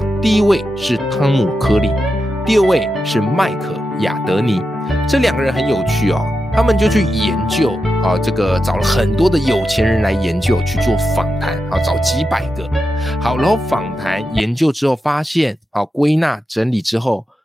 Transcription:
Already playing: fingered electric bass G1, upright piano D4 G4 B4
0.00 upright piano G3
0.16 upright piano D4
0.33 upright piano G4
0.50 upright piano B4
0.65 upright piano G4
0.81 upright piano D4
0.97 fingered electric bass C2, upright piano C3, electric slide guitar C5
1.14 upright piano G3
1.31 upright piano D4
1.47 upright piano G4
1.63 fingered electric bass C2, upright piano D4, electric slide guitar E5
1.80 upright piano G3
1.96 upright piano C3, electric slide guitar D5
2.13 upright piano G3
2.29 upright piano D4
2.45 upright piano G4
2.62 upright piano D4, electric slide guitar E5
2.78 upright piano G3
2.94 upright piano D3, electric slide guitar D5
3.10 upright piano A3
3.26 upright piano F#4
3.42 upright piano A4
3.59 upright piano F#4
3.75 upright piano A3
3.91 upright piano D3
4.08 upright piano A3
4.24 upright piano F#4
4.40 upright piano A4
4.57 upright piano F#4
4.73 upright piano A3
4.89 fingered electric bass D2, upright piano D3, electric slide guitar D5
5.23 upright piano A3
5.55 upright piano F#4, electric slide guitar E5
5.87 fingered electric bass A1, upright piano A3, electric slide guitar F#5
6.20 upright piano D4
6.52 fingered electric bass C2, upright piano A3, electric slide guitar E5
6.85 fingered electric bass D2, upright piano A2, electric slide guitar D5
7.19 upright piano A3
7.51 upright piano F#4, electric slide guitar D5
7.83 fingered electric bass A1, upright piano A3, electric slide guitar A4
8.17 upright piano D4
8.47 fingered electric bass F#1, upright piano A3
8.80 fingered electric bass G1, upright piano G3, electric slide guitar D5
9.13 upright piano D4
9.45 upright piano B4, electric slide guitar E5
9.77 fingered electric bass E1, upright piano D4
10.11 upright piano B4
10.43 fingered electric bass F#1, upright piano D4, electric slide guitar F#5
10.76 fingered electric bass G1, upright piano D3, electric slide guitar E5
11.10 upright piano D4
11.43 upright piano B4, electric slide guitar D5
11.74 fingered electric bass E1, upright piano D4, electric slide guitar E5
12.07 upright piano B4
12.39 fingered electric bass C2, upright piano D4
12.71 fingered electric bass D2, upright piano D3, electric slide guitar D5
13.06 upright piano A3
13.38 upright piano F#4, electric slide guitar D5
13.69 fingered electric bass A1, upright piano A3
14.03 upright piano D4
14.35 fingered electric bass C2, upright piano A3, electric slide guitar F#5

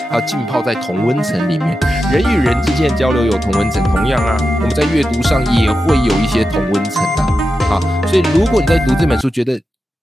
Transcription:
Already playing: synth pluck G#3 C4 D#4, analog synth pad D#4 G#4 F5
0.10 synth pluck D#3, flute F5
0.31 synth pluck G#3, flute G5
0.53 synth pluck D#4, flute G5
0.75 synth pluck C4, flute F5
0.96 synth pluck D#3, flute F5
1.18 synth pluck G#3, flute D#5
1.39 synth pluck D#4, flute D5
1.60 synth pluck C4, flute F5
1.82 808-style bass G1, synth pluck D3, analog synth pad A#3 G4 F5, flute F5, synth bell G6, kick, closed hi-hat, crash
2.03 synth pluck G3, flute G5, closed hi-hat
2.14 808-style bass D2, kick
2.24 synth pluck D4, flute G5, synth bell F6
2.46 808-style bass D2, synth pluck A#3, flute F5, synth bell D#6, kick
2.67 synth pluck D3, flute F5, finger snap, snare, closed hi-hat
2.89 synth pluck G3, flute D#5, closed hi-hat
3.10 synth pluck D4, flute D5
3.32 synth pluck A#3, flute F5, closed hi-hat
3.42 closed hi-hat
3.53 synth pluck D3, flute F5, synth bell D6, closed hi-hat
3.74 808-style bass G1, synth pluck G3, flute G5, closed hi-hat
3.85 808-style bass G1, kick
3.96 synth pluck D4, flute G5, synth bell F6
4.17 808-style bass D2, synth pluck A#3, flute F5, synth bell D6, kick
4.39 synth pluck D3, flute F5, closed hi-hat
4.60 synth pluck G3, flute D#5
4.70 closed hi-hat
4.81 synth pluck D4, flute D5, finger snap, snare, closed hi-hat
5.03 synth pluck A#3, flute F5, closed hi-hat
5.14 closed hi-hat
5.24 808-style bass F1, synth pluck D#3, analog synth pad D#4 G#4, flute F5, synth bell F6, kick, closed hi-hat
5.46 synth pluck G#3, flute G5, closed hi-hat
5.57 808-style bass F2, kick
5.67 synth pluck D#4, flute G5, synth bell D#6
5.89 808-style bass F1, synth pluck C4, flute F5, synth bell D6, kick
6.10 synth pluck D#3, flute F5, finger snap, snare, closed hi-hat
6.32 808-style bass F2, synth pluck G#3, flute D#5, closed hi-hat
6.48 808-style bass F1
6.53 synth pluck D#4, flute D5
6.74 synth pluck C4, flute F5, closed hi-hat
6.85 closed hi-hat
6.96 synth pluck D#3, flute F5, synth bell C6, closed hi-hat
7.17 808-style bass F1, synth pluck G#3, flute G5, closed hi-hat
7.28 808-style bass F1, kick
7.39 synth pluck D#4, flute G5, synth bell D#6
7.60 808-style bass F2, synth pluck C4, flute F5, synth bell C6, kick, snare
7.81 synth pluck D#3, flute F5, closed hi-hat
8.03 synth pluck G#3, flute D#5, cross-stick
8.13 closed hi-hat
8.24 synth pluck D#4, flute D5, finger snap, snare, closed hi-hat
8.35 808-style bass G#1, kick, closed hi-hat
8.46 synth pluck C4, flute F5, closed hi-hat
8.57 closed hi-hat
8.67 808-style bass G1, synth pluck D3, analog synth pad A#3 G4, flute F5, synth bell G6, kick, closed hi-hat
8.89 synth pluck G3, flute G5, closed hi-hat
9.00 808-style bass D2, kick
9.10 synth pluck D4, flute G5, synth bell F6

